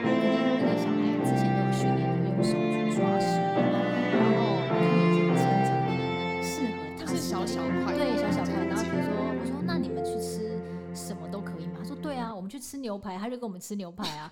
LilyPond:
<<
  \new Staff \with { instrumentName = "Violin" } { \time 6/8 \key f \major \tempo 4. = 101 e'4. d'4. | g'2~ g'16 r8. | f'4. g'4. | d'4. e'4. |
f'4. g'4. | a'2~ a'16 r8. | r2. | r2. |
r2. | r2. | }
  \new Staff \with { instrumentName = "Grand piano" } { \time 6/8 \key f \major <a,, a c' f'>4. <bes,, g d' f'>4. | <c, g c' f'>4. <c, g c' g'>4. | <d, f f' d''>4. <bes,, g f' d''>4. | <b,, gis f' d''>4. <c, g g' c''>4. |
<d, a f' a'>4. <c, c' g' bes'>4. | <f, c' f' a'>2. | f,8 f'8 c'8 f,8 f'8 c'8 | f,8 g'8 c'8 f,8 g'8 c'8 |
<f, f c' f' a' f''>2.~ | <f, f c' f' a' f''>2. | }
  \new Staff \with { instrumentName = "Cello" } { \time 6/8 \key f \major c'8 c'4 bes8 a4 | g4. e8 f8 g8 | a8 a4 g8 f8 e8 | b8 b4 a8 e4 |
f8 f4 e8 g8 e8 | f4. r4. | c'8 bes8 c'8 f'8 d'4 | c'8 e'4 d'8 c'8 bes8 |
f2.~ | f2. | }
>>